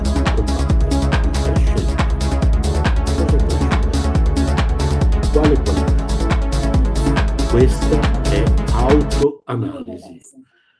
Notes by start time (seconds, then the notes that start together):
0.05 C#2 C#3 G#3 E4 G#4, open hi-hat, shaker
0.16 C#2 C#3, closed hi-hat, high conga, shaker
0.27 C#3 G#3 E4 G#4, kick, clap, closed hi-hat, shaker
0.37 C#2 C3 C#3 G#3 E4 G#4, closed hi-hat
0.47 C#2 C#3, open hi-hat, high conga, shaker
0.59 C#2 C#3 G#3 C#4 E4 G#4, closed hi-hat, shaker
0.69 C#3 E3 G#3 E4 G#4, kick, closed hi-hat, shaker
0.80 C#2 C#3, closed hi-hat
0.91 C#2 C#3 G#3 C#4 E4 G#4, open hi-hat, high conga, shaker
1.02 C#2 C#3, closed hi-hat, shaker
1.13 C#3 G#3 E4 G#4, kick, clap, closed hi-hat, shaker
1.24 C#2 C3 C#3 G#3 E4 G#4, closed hi-hat
1.34 C#2 C#3, clap, open hi-hat, shaker
1.45 C#2 C#3 G#3 E4 G#4, closed hi-hat, shaker
1.56 C#2 C#3 G#3 E4 G#4, kick, closed hi-hat, shaker
1.67 C#2 G#3, closed hi-hat
1.77 C#2 C#3 G#3 E4 G#4, kick, open hi-hat, shaker
1.88 C#2 C#3, closed hi-hat, shaker
1.99 C#3 G#3 E4 G#4, kick, clap, closed hi-hat, shaker
2.10 C#2 C3 C#3 G#3 E4 G#4, closed hi-hat
2.21 C#2 C#3, open hi-hat, shaker
2.31 C#2 C#3 G#3 E4 G#4, closed hi-hat, high conga, shaker
2.42 C#3 D3 A3 F#4 A4, kick, closed hi-hat, shaker
2.53 D2 G#3, closed hi-hat
2.64 D2 C#3 D3 A3 F#4 A4, open hi-hat, shaker
2.75 D2 E3, closed hi-hat, shaker
2.85 G#2 D3 A3 F#4 A4, kick, clap, closed hi-hat, shaker
2.96 D2 D3 A3 C#4 F#4 A4, closed hi-hat
3.07 D2 C#3, open hi-hat, shaker
3.18 D2 D3 A3 C#4 F#4 A4, closed hi-hat, shaker
3.29 D3 E3 A3 F#4 A4, kick, closed hi-hat, shaker
3.40 D2 G#3, closed hi-hat
3.50 D2 C#3 D3 A3 F#4 A4, open hi-hat, shaker
3.61 D2 C#3, closed hi-hat, high conga, shaker
3.71 D3 G#3 A3 F#4 A4, kick, clap, closed hi-hat, shaker
3.83 D2 B2 D3 A3 F#4 A4, closed hi-hat
3.93 D2 C#3, open hi-hat, high conga, shaker
4.04 D2 D3 A3 C#4 F#4 A4, shaker
4.15 D3 E3 A3 F#4 A4, kick, closed hi-hat, shaker
4.26 D2 C#3, closed hi-hat
4.37 D2 D3 A3 C#4 F#4 A4, open hi-hat, high conga, shaker
4.47 D2 C#3, closed hi-hat, shaker
4.58 D3 G#3 A3 F#4 A4, kick, clap, closed hi-hat, shaker
4.69 D2 B2 D3 A3 F#4 A4, closed hi-hat
4.80 D2 C#3, clap, open hi-hat, shaker
4.91 D2 C#3 D3 A3 F#4 A4, closed hi-hat, shaker
5.01 C#2 D3 A3 F#4 A4, kick, closed hi-hat, shaker
5.12 D2 G#3, closed hi-hat
5.23 D1 D3 G#3 A3 F#4 A4, kick, open hi-hat, shaker
5.34 A1 C#4, closed hi-hat, shaker
5.44 G#2 D3 A3 F#4 A4, kick, clap, closed hi-hat, shaker
5.55 C#2 D2 D3 A3 F#4 A4, closed hi-hat
5.66 D2 G#3, open hi-hat, shaker
5.77 D2 D3 A3 C#4 F#4 A4, closed hi-hat, high conga, shaker
5.88 C#3 A3 E4 A4, kick, closed hi-hat, shaker
5.98 A1 G#3, closed hi-hat
6.09 A1 C#3 A3 E4 A4, open hi-hat, shaker
6.20 A1 E3, closed hi-hat, shaker
6.31 G#2 C#3 A3 E4 A4, kick, clap, closed hi-hat, shaker
6.42 A1 C#3 A3 C#4 E4 A4, closed hi-hat
6.52 A1 C#3, open hi-hat, shaker
6.62 A1 C#3 A3 C#4 E4 A4, closed hi-hat, shaker
6.74 C#3 E3 A3 E4 A4, kick, closed hi-hat, shaker
6.85 A1 G#3, closed hi-hat
6.96 A1 C#3 A3 E4 A4, open hi-hat, shaker
7.06 A1 C#3, closed hi-hat, high conga, shaker
7.17 C#3 G#3 A3 E4 A4, kick, clap, closed hi-hat, shaker
7.28 A1 C3 C#3 A3 E4 A4, closed hi-hat
7.39 A1 C#3, open hi-hat, high conga, shaker
7.49 A1 C#3 A3 C#4 E4 A4, closed hi-hat, shaker
7.59 C#3 E3 A3 E4 A4, kick, closed hi-hat, shaker
7.71 A1 C#3, closed hi-hat
7.81 A1 C#3 A3 C#4 E4 A4, open hi-hat, high conga, shaker
7.93 A1 C#3, closed hi-hat, shaker
8.04 C#3 G#3 A3 E4 A4, kick, clap, closed hi-hat, shaker
8.14 A1 C3 C#3 A3 E4 A4, closed hi-hat
8.25 A1 C#3, clap, open hi-hat, shaker
8.36 A1 C#3 A3 E4 A4, closed hi-hat, shaker
8.47 C#2 C#3 A3 E4 A4, kick, closed hi-hat, shaker
8.58 A1 G#3, closed hi-hat
8.67 A1 C#2 C#3 A3 E4 A4, kick, open hi-hat, shaker
8.79 A1 C#3, closed hi-hat, shaker
8.90 C#3 G#3 A3 E4 A4, kick, clap, closed hi-hat, shaker
9.01 A1 C3 C#3 A3 E4 A4, closed hi-hat
9.11 A1 C#3, open hi-hat, shaker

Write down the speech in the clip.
di combattere, ma di trascendere. Cosa trascenderò? Quale qualità? Questa è autoanalisi.